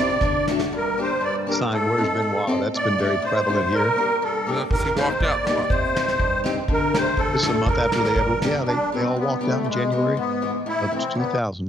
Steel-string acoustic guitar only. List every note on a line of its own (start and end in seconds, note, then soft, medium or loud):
0.00 0.10 C3 medium
0.22 0.60 D3 medium
0.49 0.59 A3 medium
0.49 0.60 D4 medium
0.49 0.61 F#4 medium
0.73 1.10 G2 medium
0.98 1.09 A#3 medium
0.98 1.09 D4 medium
0.98 1.10 G4 medium
1.21 1.59 G2 medium
1.47 1.58 A#3 medium
1.47 1.59 D4 medium
1.47 1.59 G4 medium
1.72 2.10 A2 medium
1.98 2.09 C4 medium
1.98 2.09 D#4 medium
1.98 2.10 A4 medium
2.22 2.59 A2 medium
2.47 2.58 C4 medium
2.47 2.59 D#4 medium
2.47 2.59 A4 medium
2.74 3.10 A2 medium
2.98 3.09 A3 medium
2.98 3.09 D4 medium
2.98 3.09 F#4 medium
3.22 3.59 A2 medium
3.48 3.58 A3 medium
3.48 3.59 D4 soft
3.48 3.59 F#4 medium
3.72 4.09 G2 medium
3.96 4.07 A#3 medium
3.96 4.08 D4 medium
3.96 4.08 G4 medium
4.22 4.59 G2 medium
4.47 4.57 A#3 medium
4.47 4.58 D4 soft
4.47 4.58 G4 medium
4.73 5.09 D#3 medium
4.99 5.08 A#3 medium
4.99 5.09 D#4 medium
4.99 5.09 G4 medium
5.24 5.59 A#2 medium
5.48 5.57 A#3 medium
5.48 5.58 D#4 medium
5.48 5.58 G4 medium
5.72 6.08 C3 medium
5.96 6.06 C4 medium
5.96 6.06 D#4 medium
5.96 6.07 G4 medium
6.20 6.56 G2 medium
6.44 6.55 C4 medium
6.44 6.55 D#4 medium
6.44 6.56 G4 medium
6.69 7.05 D3 medium
6.94 7.04 A3 medium
6.94 7.05 D4 medium
6.94 7.06 G4 medium
7.19 7.55 D3 medium
7.45 7.54 A3 medium
7.45 7.55 D4 soft
7.45 7.55 F#4 medium
7.69 8.05 G2 medium
7.95 8.04 A#3 medium
7.95 8.04 D4 soft
7.95 8.05 G4 medium
8.18 8.54 G2 medium
8.42 8.53 A#3 medium
8.42 8.53 D4 medium
8.42 8.54 G4 medium
8.66 9.03 G2 medium
8.92 9.02 G3 medium
8.92 9.03 B3 medium
8.92 9.04 D4 medium
9.16 9.53 G2 medium
9.41 9.51 G3 medium
9.41 9.52 B3 medium
9.41 9.53 D4 medium
9.64 10.02 G#2 medium
9.92 10.01 E3 medium
9.92 10.02 G#3 medium
9.92 10.02 B3 medium
10.17 10.53 G#2 medium
10.42 10.51 E3 medium
10.42 10.51 G#3 medium
10.42 10.52 B3 medium
10.66 11.02 A2 medium
10.91 11.00 E3 medium
10.91 11.01 A3 medium
10.91 11.01 C4 medium
11.15 11.39 E2 medium